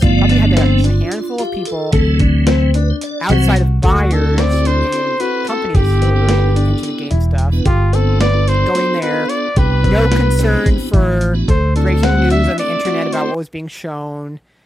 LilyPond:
<<
  \new Staff \with { instrumentName = "Trumpet" } { \time 7/8 \key d \mixolydian \tempo 4 = 110 r2. r8 | r2. r8 | fis'8 a'8 d''8 c''4 b'8 a'8 | g'2 r4. |
f'8 a'8 d''8 c''4 b'8 d''8 | b'2 r4. | c''8 a'8 fis''8 e''8 d''4 c''8 | }
  \new Staff \with { instrumentName = "Tonewheel organ" } { \time 7/8 \key d \mixolydian d''8. d'8. f'4 g'8 a'8~ | a'8 r4 b'16 c''16 d''8 c''8 r8 | r8 <c' e' fis' a'>8. <c' e' fis' a'>8. <c' e' fis' a'>8 <c' e' fis' a'>8. r16 | <b d' e' a'>8. <b d' e' a'>4.~ <b d' e' a'>16 r8. <b d' e' b'>16 |
r8 <b d' f' a'>8. <b d' f' a'>8. <b d' f' a'>8 <b d' f' a'>8. r16 | <b d' e' g'>8. <b d' e' g'>4.~ <b d' e' g'>16 r8. <b d' e' fis'>16 | r8 <a c' e' fis'>8. <a c' e' fis'>8. <a c' e' a'>8 <a c' e' fis'>8. r16 | }
  \new Staff \with { instrumentName = "Tonewheel organ" } { \clef bass \time 7/8 \key d \mixolydian <f a b>4. r2 | <e fis c'>4. r4 <e fis c'>8 r8 | r2. r8 | r2. r8 |
r2. r8 | r2. r8 | r2. r8 | }
  \new Staff \with { instrumentName = "Grand piano" } { \time 7/8 \key d \mixolydian f'8 d'8 c'8 d'4 f'4 | a'8 d'8 c'8 d'4 fis'4 | a'8 d'8 c'8 d'4 fis'4 | g'8 c'8 b8 d'4 e'4 |
g'8 c'8 b8 d'4 f'4 | g'8 c'8 b8 c'4 e'4 | a'8 d'8 c'8 d'4 fis'4 | }
  \new Staff \with { instrumentName = "Fingered electric bass" } { \clef bass \time 7/8 \key d \mixolydian g,,2 r4. | d,2 r8 c,4 | d,2 r4. | g,,2 r8 e,,4 |
g,,2 r4. | c,2 r8 a,,4 | d,2 r4. | }
  \new DrumStaff \with { instrumentName = "Drums" } \drummode { \time 7/8 <hh bd>8 <hh sn>8 <hh sn>8 hh8 hh8 hh8 hh8 | <hh bd>8 <hh bd>8 <hh sn>8 hh8 hh8 hh8 hh8 | <hh bd>8 hh8 <hh sn>8 hh8 hh8 hh8 hh8 | <hh bd>8 hh8 <hh sn>8 hh8 hh8 hh8 hh8 |
<hh bd>8 hh8 <hh sn>8 hh8 <hh sn>8 hh8 hh8 | <hh bd>8 <hh bd>8 <hh sn>8 hh8 <hh bd>8 <hh bd>8 hh8 | <hh bd>8 hh8 <hh sn>8 hh8 hh8 hh8 hh8 | }
>>